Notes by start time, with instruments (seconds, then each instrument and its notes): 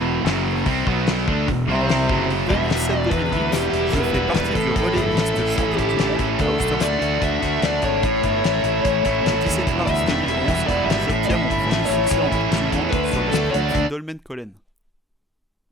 Already playing: fingered electric bass E1, distorted electric guitar E2 B2 E3, overdriven electric guitar E2 B2 E3
0.24 fingered electric bass F#1, distorted electric guitar F#2 C#3 F#3, overdriven electric guitar F#2 C#3 F#3, snare, open hi-hat
0.65 fingered electric bass C2, distorted electric guitar C3 G3 C4, overdriven electric guitar C3 G3 C4, kick, open hi-hat
0.87 fingered electric bass B1, distorted electric guitar B2 F#3 B3, overdriven electric guitar B2 F#3 B3, kick
1.07 snare, open hi-hat
1.18 snare
1.27 fingered electric bass D2, distorted electric guitar D3 A3 D4, overdriven electric guitar D3 A3 D4, kick
1.47 fingered electric bass E1, overdriven electric guitar E2 B2, distorted electric guitar E2 B2, kick, open hi-hat
1.67 fingered electric bass C2, overdriven electric guitar C3 G3 C4, distorted electric guitar C3 G3 C4
1.89 snare, open hi-hat
2.09 fingered electric bass F#1, distorted electric guitar F#2 C#3 F#3, overdriven electric guitar F#2 C#3 F#3, kick
2.30 open hi-hat
2.48 fingered electric bass E1, distorted electric guitar E2 B2 E3, overdriven electric guitar E2 B2 E3, lead electric guitar E5, kick
2.70 snare, open hi-hat
2.83 snare
2.98 lead electric guitar D5
3.10 fingered electric bass E1, distorted electric guitar E2, overdriven electric guitar E2, lead electric guitar B4, kick, closed hi-hat
3.32 fingered electric bass D2, distorted electric guitar E3, overdriven electric guitar E4, kick, closed hi-hat
3.51 fingered electric bass E1, distorted electric guitar G3, overdriven electric guitar B3, lead electric guitar G4, snare, closed hi-hat
3.71 fingered electric bass E1, overdriven electric guitar G3, distorted electric guitar E4, closed hi-hat
3.92 fingered electric bass E1, overdriven electric guitar E3, distorted electric guitar B3, lead electric guitar B4, kick, closed hi-hat
4.13 fingered electric bass E1, overdriven electric guitar G3, distorted electric guitar E4, kick, closed hi-hat
4.33 fingered electric bass E1, distorted electric guitar G3, overdriven electric guitar B3, snare, closed hi-hat
4.54 fingered electric bass A1, distorted electric guitar A2, overdriven electric guitar A2, lead electric guitar A4, kick, closed hi-hat
4.76 fingered electric bass A1, distorted electric guitar A2, overdriven electric guitar A2, lead electric guitar A4, kick, closed hi-hat
4.94 fingered electric bass G1, distorted electric guitar E3, overdriven electric guitar E4, lead electric guitar A4, kick, closed hi-hat
5.15 fingered electric bass A1, distorted electric guitar A3, overdriven electric guitar C#4, snare, closed hi-hat
5.36 fingered electric bass A1, overdriven electric guitar A3, distorted electric guitar E4, closed hi-hat
5.57 fingered electric bass A1, overdriven electric guitar E3, distorted electric guitar C#4, kick, closed hi-hat
5.76 fingered electric bass A1, overdriven electric guitar A3, distorted electric guitar E4, lead electric guitar G4, kick, closed hi-hat
5.98 fingered electric bass A1, distorted electric guitar A3, overdriven electric guitar C#4, snare, closed hi-hat
6.19 fingered electric bass A1, overdriven electric guitar E3, distorted electric guitar C#4, kick, closed hi-hat
6.39 fingered electric bass D2, overdriven electric guitar D3, distorted electric guitar D3, lead electric guitar A4, kick, closed hi-hat
6.59 fingered electric bass B1, distorted electric guitar D3, overdriven electric guitar F#4, kick, closed hi-hat
6.80 fingered electric bass D2, distorted electric guitar A3, overdriven electric guitar D4, lead electric guitar D5, snare, closed hi-hat
6.99 fingered electric bass D2, overdriven electric guitar A3, distorted electric guitar F#4, closed hi-hat
7.20 fingered electric bass D2, overdriven electric guitar D3, distorted electric guitar D4, lead electric guitar E5, kick, closed hi-hat
7.41 fingered electric bass D2, overdriven electric guitar A3, distorted electric guitar F#4, kick, snare, closed hi-hat
7.62 fingered electric bass D2, distorted electric guitar A3, overdriven electric guitar D4, lead electric guitar D5, snare, closed hi-hat
7.82 fingered electric bass G#1, overdriven electric guitar D3, distorted electric guitar D4, lead electric guitar C#5, kick, closed hi-hat
8.02 fingered electric bass A1, distorted electric guitar A2, overdriven electric guitar A2, kick, closed hi-hat
8.22 fingered electric bass G1, distorted electric guitar E3, overdriven electric guitar E4, kick, closed hi-hat
8.44 fingered electric bass A1, distorted electric guitar A3, overdriven electric guitar C#4, snare, closed hi-hat
8.63 fingered electric bass A1, overdriven electric guitar A3, distorted electric guitar E4, closed hi-hat
8.85 fingered electric bass A1, overdriven electric guitar E3, distorted electric guitar C#4, kick, closed hi-hat
9.05 fingered electric bass A1, overdriven electric guitar A3, distorted electric guitar E4, kick, snare, closed hi-hat
9.24 fingered electric bass A1, distorted electric guitar A3, overdriven electric guitar C#4, snare, closed hi-hat
9.45 fingered electric bass D#2, overdriven electric guitar E3, distorted electric guitar C#4, kick, closed hi-hat
9.65 fingered electric bass E1, distorted electric guitar E2, overdriven electric guitar E2, steel-string acoustic guitar E2 B2 E3 G3 B3 E4, kick, closed hi-hat
9.85 fingered electric bass D2, distorted electric guitar E3, steel-string acoustic guitar G3 B3 E4, overdriven electric guitar E4, lead electric guitar E5, kick, closed hi-hat
9.90 steel-string acoustic guitar E3
10.04 fingered electric bass E1, steel-string acoustic guitar E2 B2, distorted electric guitar G3, closed hi-hat
10.08 steel-string acoustic guitar E3 G3 B3 E4, overdriven electric guitar B3, snare
10.26 fingered electric bass E1, steel-string acoustic guitar E3 G3 B3 E4, overdriven electric guitar G3, distorted electric guitar E4, closed hi-hat
10.46 fingered electric bass E1, overdriven electric guitar E3, steel-string acoustic guitar E3 G3 B3 E4, distorted electric guitar B3, lead electric guitar E5, kick, closed hi-hat
10.67 fingered electric bass E1, steel-string acoustic guitar E3 G3 B3 E4, overdriven electric guitar G3, distorted electric guitar E4, lead electric guitar D5, kick, closed hi-hat
10.85 fingered electric bass G#1, steel-string acoustic guitar E2 B2 E3 G3 B3, distorted electric guitar G3, lead electric guitar E5
10.90 overdriven electric guitar B3, snare, closed hi-hat
11.08 fingered electric bass A1, distorted electric guitar A2, overdriven electric guitar A2, steel-string acoustic guitar A3 C#4 E4, kick, closed hi-hat
11.26 steel-string acoustic guitar A2 E3 A3 C#4 E4, distorted electric guitar A2, lead electric guitar E5
11.30 fingered electric bass A1, overdriven electric guitar A2, kick, closed hi-hat
11.49 fingered electric bass G1, distorted electric guitar E3, steel-string acoustic guitar A3 C#4 E4, overdriven electric guitar E4, kick, closed hi-hat
11.67 fingered electric bass A1, steel-string acoustic guitar A2 E3 A3, distorted electric guitar A3, closed hi-hat
11.71 steel-string acoustic guitar C#4, overdriven electric guitar C#4, snare
11.86 fingered electric bass A1, distorted electric guitar E4, lead electric guitar C#5
11.90 overdriven electric guitar A3, steel-string acoustic guitar A3 C#4 E4, closed hi-hat
12.09 fingered electric bass A1, steel-string acoustic guitar E3 A3 C#4 E4, overdriven electric guitar E3, distorted electric guitar C#4, kick, closed hi-hat
12.27 distorted electric guitar E4, lead electric guitar E5
12.31 fingered electric bass A1, steel-string acoustic guitar A3 C#4 E4, overdriven electric guitar A3, kick, closed hi-hat
12.51 fingered electric bass A1, steel-string acoustic guitar A2 E3 A3 C#4 E4, distorted electric guitar A3, overdriven electric guitar C#4, snare, closed hi-hat
12.71 fingered electric bass E2, overdriven electric guitar E3, steel-string acoustic guitar A3 C#4 E4, distorted electric guitar C#4, kick, closed hi-hat
12.89 fingered electric bass D2, steel-string acoustic guitar D3 A3 D4 F#4, distorted electric guitar D3, overdriven electric guitar D3, lead electric guitar B4, kick, closed hi-hat
13.11 fingered electric bass B1, distorted electric guitar D3, steel-string acoustic guitar A3 D4 F#4, overdriven electric guitar F#4, kick, closed hi-hat
13.29 steel-string acoustic guitar D3 A3 D4 F#4, distorted electric guitar A3, lead electric guitar A4
13.33 fingered electric bass D2, overdriven electric guitar D4, snare, closed hi-hat
13.50 steel-string acoustic guitar D4 F#4, distorted electric guitar F#4, lead electric guitar D5
13.54 fingered electric bass D2, overdriven electric guitar A3, steel-string acoustic guitar A3, closed hi-hat
13.74 fingered electric bass D2, steel-string acoustic guitar D3 A3 D4 F#4, overdriven electric guitar D3, distorted electric guitar D4, kick, closed hi-hat